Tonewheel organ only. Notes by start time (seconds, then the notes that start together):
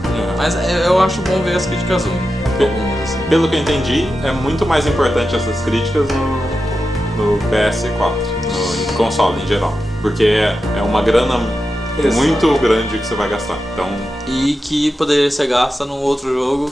0.03 F3 A#3 C4 A#4
0.11 D4
2.46 E3 A#3 C4 F#4
2.53 G4
3.66 F3 A#3 G4 D#5
4.86 F3 A#3 D4 A#4
6.08 F3 C4 D#4 A4
7.38 F3 A#3 D4 A#4
10.62 F3 A#3 D4 A#4